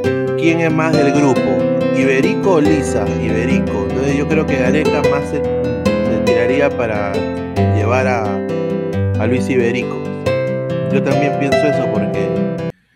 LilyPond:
\new Staff \with { instrumentName = "Nylon-string guitar" } { \time 6/8 \key c \major \tempo 4. = 47 << { <c' g'>4 <f' d''>8 <e' c''>4 <c' a'>8 | <c' g'>2~ <c' g'>8. <c' a'>16 | <d' b'>4 <e' c''>8 <d' b'>4 <c' a'>8 | <c' g'>2~ <c' g'>8 r8 |
<e' c''>4 <f' d''>8 <g' e''>4. | } \\ { c16 c'16 e16 c'16 e16 c'16 b16 e16 c'16 e8 e16 | e,16 c'16 e16 c'16 g16 e16 d16 e16 g16 c'16 g16 e16 | e,16 d'16 b,16 d'16 gis16 b,16 f,16 c'16 c16 c'16 a16 c16 | g,16 c'16 g16 c'16 e16 g16 g,16 b16 g16 b16 d16 g16 |
c16 g16 e16 g16 e16 g16 f16 e16 g16 e16 g16 e16 | } >> }